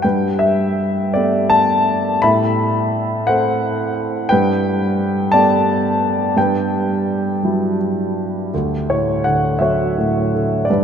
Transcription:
0.02 G2 B4 G5
0.39 E5
1.14 A3 B3 G4 D5
1.50 A5
2.22 A2 E5 B5
3.27 A3 C4 A4 C5 F#5
4.29 G2 B4 G5
5.32 A3 B3 G4 D5 A5
6.37 G2 B4 G5
7.43 F#3 G3 E4
8.54 D2
8.90 A2 C#5
9.24 D3 F#5
9.59 F#3 C#5 E5
9.98 A2
10.34 D3
10.65 D5
10.70 G2 B4

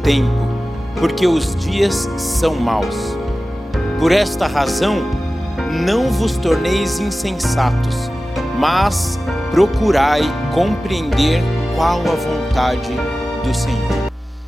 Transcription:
Already playing: F5
0.03 A#1 A#2 F3 G#3 A#3 C#4 F4 G#4 A#4 G#5 C#6, kick, floor tom
0.49 F3 G#3 C#4 F4
0.74 floor tom
0.95 A#2 F3 G#3 A#3 C#4 F4 G#4, cross-stick
1.41 F2 F3 G#3 C#4 F4, kick, floor tom
1.65 G#3 C#4 F4
1.88 A#3 C#4 F4 G5, floor tom
2.11 G#3 C#4 F4
2.35 F3 G#3 C#4 F4, kick
2.58 G#3 C#4 F4, floor tom
2.81 A#2 F3 G#3 A#3 C#4 F4 G#4, cross-stick
3.04 G#3 C#4 F4, floor tom
3.26 F3 G#3 C#4 F4, kick
3.73 G#1 G#2 D#3 F3 G#3 C4 F4 G#4 C5 F5 G#5 D#6, kick, floor tom
4.19 F3 G#3 C4 F4
4.44 floor tom
4.66 G#2 D#3 F3 G#3 C4 F4 G#4, cross-stick
5.12 D#2 F3 G#3 C4 F4, kick, floor tom
5.35 F3 G#3 C4 F4
5.58 C4 F4 A#4, floor tom
5.81 F3 G#3 C4 F4
6.04 C2 F3 G#3 C4 F4
6.28 F3 G#3 C4 F4, floor tom
6.51 G#2 D#3 F3 G#3 C4 F4 G#4, cross-stick
6.74 F3 G#3 C4 F4, floor tom
6.97 F3 G#3 C4 F4
7.43 A#1 A#2 D3 F3 A#3 C4 D4 F4 A#4 A#5 D6, kick, floor tom
7.90 F3 A#3 C4 F4
8.13 floor tom
8.36 A#2 D3 F3 A#3 C4 D4 F4 C5, cross-stick
8.82 F2 F3 A#3 C4 F4, kick, floor tom
9.05 F3 A#3 C4 F4
9.27 C4 D4 A#4 C6, floor tom
9.50 F3 A#3 C4 F4
9.73 F3 A#3 C4 F4, kick
9.96 F3 A#3 C4 F4, floor tom
10.19 A#2 D3 F3 A#3 C4 D4 F4 A#4, snare
10.44 high tom
10.66 F3 A#3 C4 F4, mid tom
10.90 floor tom
11.11 A#1 A#2 F3 A#3 D4 G4 A#4 F5 A#5 D6, kick, floor tom, crash
11.58 F3 A#3 D4 G4
11.82 floor tom
12.04 A#2 F3 A#3 D4 G4 A#4 G5, snare
12.27 A#3 D4 G4
12.50 F3 A#3 D4 G4, kick, floor tom
12.74 A#3 D4 G4
12.97 A#3 D4 A#4 A#5, floor tom
13.20 A#3 D4 G4
13.43 A#1 F3 A#3 D4 G4 A#5
13.66 floor tom
13.89 A#2 F3 A#3 D4 G4, snare

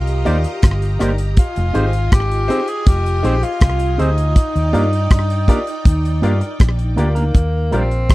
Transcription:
Already playing: C2 F4 G4 D#5 A#5
0.07 closed hi-hat
0.25 D#2 A#3 D#4 G4 A#4 C5 D5, closed hi-hat
0.44 muted clean electric guitar stroke, closed hi-hat
0.62 G1, kick, cross-stick, closed hi-hat
0.82 closed hi-hat
0.99 G1 A#3 D#4 G4 A#4 C5 D5, cross-stick, closed hi-hat
1.18 closed hi-hat
1.37 F4 D#5 G#5, kick, closed hi-hat
1.56 F1, closed hi-hat
1.73 G#1 C4 D#4 G4 G#4 C5, closed hi-hat
1.93 closed hi-hat
2.12 G#1 G4, kick, cross-stick, closed hi-hat
2.31 closed hi-hat
2.48 C4 D#4 G4 G#4 C5, closed hi-hat
2.68 G#4, closed hi-hat
2.86 F1 G4, kick, closed hi-hat
3.06 closed hi-hat
3.23 A#1 C4 D#4 G4 G#4 C5, closed hi-hat
3.43 F4 G#4 C5, muted clean electric guitar stroke, closed hi-hat
3.61 C2, kick, cross-stick, closed hi-hat
3.79 closed hi-hat
3.98 D2 C4 D#4 G4 G#4 C5, closed hi-hat
4.18 closed hi-hat
4.36 D#4 D5 G5, kick, closed hi-hat
4.56 D#2, closed hi-hat
4.73 G2 A#3 D4 F4 G4 A#4 D5, closed hi-hat
4.93 closed hi-hat
5.11 G2, kick, cross-stick, closed hi-hat
5.30 closed hi-hat
5.48 A#3 D4 F4 G4 A#4 D5, kick, closed hi-hat
5.67 closed hi-hat
5.85 D#2, kick, closed hi-hat
6.05 closed hi-hat
6.21 G2 A#3 D4 F4 G4 A#4 D5, closed hi-hat
6.41 A#4 D5, muted clean electric guitar stroke, closed hi-hat
6.60 A#1, kick, cross-stick, closed hi-hat
6.79 closed hi-hat
6.96 D2 A#3 D4 F4 G4 A#4 D5, closed hi-hat
7.00 A#3
7.15 A#3 D4 G4 A#4, closed hi-hat
7.34 D#2, kick, closed hi-hat
7.71 A#1 G3 D4 F4 G4 A#4 D5, closed hi-hat
7.76 C4
7.91 closed hi-hat
8.10 D2, kick, cross-stick, closed hi-hat

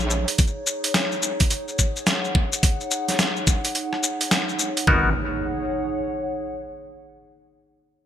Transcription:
Already playing: A#1 D#4 G#4 C#5 F5
0.00 shaker
0.10 shaker
0.28 closed hi-hat, shaker
0.38 kick, closed hi-hat, shaker
0.47 shaker
0.66 shaker
0.84 closed hi-hat, shaker
0.94 snare, closed hi-hat, shaker
1.12 shaker
1.22 shaker
1.40 F#5, kick, closed hi-hat, shaker
1.50 closed hi-hat, shaker
1.68 shaker
1.79 kick, shaker
1.96 shaker
2.07 snare, closed hi-hat, shaker
2.25 shaker
2.35 kick
2.53 shaker
2.63 kick, closed hi-hat, shaker
2.81 shaker
2.91 shaker
3.08 snare, closed hi-hat, shaker
3.19 snare, closed hi-hat, shaker
3.37 shaker
3.47 kick, shaker
3.65 closed hi-hat, shaker
3.75 closed hi-hat, shaker
3.93 cross-stick
4.03 shaker
4.21 closed hi-hat, shaker
4.31 snare, closed hi-hat, shaker
4.49 shaker
4.59 shaker
4.77 closed hi-hat, shaker
4.87 G#1 B3 D#4 F#4 A#4, kick, impact
4.98 G#4
5.06 C#5
5.13 F#5

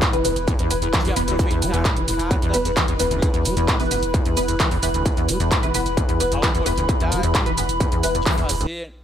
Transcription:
Already playing: E4 B4 B5
0.02 A2, kick, clap, closed hi-hat, shaker
0.13 E1 E3 B3 B4, closed hi-hat, shaker
0.25 E1 E2 E3 B3 B4, open hi-hat, shaker
0.36 E1, closed hi-hat, shaker
0.48 E2, kick, closed hi-hat, shaker
0.59 E2, closed hi-hat, shaker
0.71 E1 D2 E3 B3 B4, open hi-hat, shaker
0.82 E1 E2, closed hi-hat, shaker
0.93 E3, kick, clap, closed hi-hat, shaker
1.05 E1 E2, open hi-hat, shaker
1.16 E1 E2 E3 B3 B4, open hi-hat, shaker
1.28 E1 D2, closed hi-hat, shaker
1.39 E2, kick, closed hi-hat, shaker
1.51 E2, closed hi-hat, shaker
1.62 E1 G3, open hi-hat, shaker
1.74 E1 E2 E3 B3 B4, closed hi-hat, shaker
1.85 A2, kick, clap, closed hi-hat, shaker
1.97 E1 E3, closed hi-hat, shaker
2.08 E1 E2, open hi-hat, shaker
2.19 E1, closed hi-hat, shaker
2.31 E2, kick, closed hi-hat, shaker
2.42 E2, closed hi-hat, shaker
2.54 E1 D2 E3 B3 B4, open hi-hat, shaker
2.65 E1 E2, closed hi-hat, shaker
2.77 E3, kick, clap, closed hi-hat, shaker
2.88 E1 E2, closed hi-hat, shaker
3.00 E1 E2 E3 B3 B4, open hi-hat, shaker
3.11 E1 D2, closed hi-hat, shaker
3.22 E2, kick, closed hi-hat, shaker
3.34 E2, closed hi-hat, shaker
3.45 E1 G3, open hi-hat, shaker
3.57 E1 E2, closed hi-hat, shaker
3.68 A2, kick, clap, closed hi-hat, shaker
3.80 E1 E3 B3 B4, closed hi-hat, shaker
3.91 E1 E2 E3 B3 B4, open hi-hat, shaker
4.03 E1, closed hi-hat, shaker
4.14 E2, kick, closed hi-hat, shaker
4.26 E2, closed hi-hat, shaker
4.37 E1 D2 E3 B3 B4, open hi-hat, shaker
4.48 E1 E2, closed hi-hat, shaker
4.60 E3, kick, clap, closed hi-hat, shaker
4.71 E1 E2, open hi-hat, shaker
4.83 E1 E2 E3 B3 B4, open hi-hat, shaker
4.94 E1 D2, closed hi-hat, shaker
5.06 E2, kick, closed hi-hat, shaker
5.17 E2, closed hi-hat, shaker
5.29 E1 G3, open hi-hat, shaker
5.40 E1 E2, closed hi-hat, shaker
5.51 A2, kick, clap, closed hi-hat, shaker
5.63 E1 E3 B3 B4, closed hi-hat, shaker
5.74 E1 E2 E3 B3 B4, open hi-hat, shaker
5.86 E1, closed hi-hat, shaker
5.97 E2, kick, closed hi-hat, shaker
6.09 E2, closed hi-hat, shaker
6.20 E1 D2 E3 B3 B4, open hi-hat, shaker
6.32 E1 E2, closed hi-hat, shaker
6.43 E3, kick, clap, closed hi-hat, shaker
6.55 E1 E2, closed hi-hat, shaker
6.66 E1 E2 E3 B3 B4, open hi-hat, shaker
6.77 E1 D2, closed hi-hat, shaker
6.89 E2, kick, closed hi-hat, shaker
7.00 E2, closed hi-hat, shaker
7.12 E1 G3, open hi-hat, shaker
7.23 E1 E2, closed hi-hat, shaker
7.35 A2, kick, clap, closed hi-hat, shaker
7.46 E1 E3 B3 B4, closed hi-hat, shaker
7.58 E1 E2 E3 B3 B4, open hi-hat, shaker
7.69 E1, closed hi-hat, shaker
7.80 E2, kick, closed hi-hat, shaker
7.92 E2, closed hi-hat, shaker
8.03 E1 D2 E3 B3 B4, open hi-hat, shaker
8.15 E1 E2, closed hi-hat, shaker
8.26 E3, kick, clap, closed hi-hat, shaker
8.38 E1 E2, open hi-hat, shaker
8.49 E1 E2, open hi-hat, shaker
8.61 E1 D2, closed hi-hat, shaker

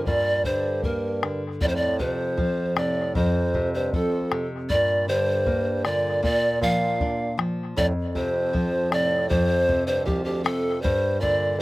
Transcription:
0.06 G2 A#2 D5, bombo low
0.44 G2 D3 C5, bombo low
0.83 G2 A#3 A#4, bombo low
1.23 D3, bombo rim
1.61 F2 A2 D5, bombo low
1.68 A2 C5
1.76 A2 D5
1.99 F2 C3 C5, bombo low
2.37 F3, bombo low
2.76 A2 C3 D5, bombo rim
3.15 F2 C5, bombo low
3.54 C3, bombo low
3.75 G2 C5
3.93 F2 F3 A4, bombo low
4.32 C3, bombo rim
4.70 G2 A#2 D5, bombo low
5.08 G2 D3 C5
5.46 A#3, bombo low
5.85 A#2 D3 D5, bombo rim
6.23 A#2 D5, bombo low
6.61 A#2 F3 F5, bombo low
7.00 D4, bombo low
7.38 F3, bombo rim
7.77 F2 A2 D5, bombo low
8.15 F2 C3 C5, bombo low
8.53 F3, bombo low
8.91 A2 C3 D5, bombo rim
9.29 F2 C5, bombo low
9.69 C3, bombo low
9.86 G2 C5
10.06 C2 F3 G4, bombo low
10.25 D2 G4
10.44 F2 C3 A4, bombo rim
10.82 G2 C5, bombo low
11.20 A#2 D3 D5, bombo low

